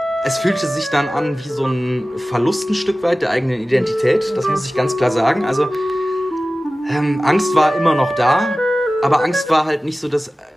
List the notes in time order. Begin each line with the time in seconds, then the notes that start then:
Already playing: E5
0.50 D5
0.82 C#5
1.15 B4
1.46 A4
1.63 G4
1.80 F#4
3.79 A4
4.43 G4
4.74 F#4
5.05 E4
5.36 F#4
5.53 G4
5.69 F#4
6.31 E4
6.64 D4
6.70 C#4
6.77 D4
7.28 F#4
7.62 D5
8.26 C#5
8.57 B4
8.87 A4
9.18 B4
9.33 C#5